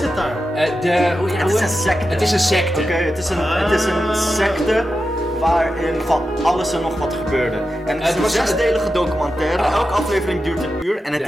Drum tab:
HH |x-xx-xx-xx-x|x-xx-xx-xx-x|x-xx-xx-xx-x|
SD |---o-----o--|---o-o---o--|---o-----o-o|
BD |o-----o----o|o-----o----o|o-----o----o|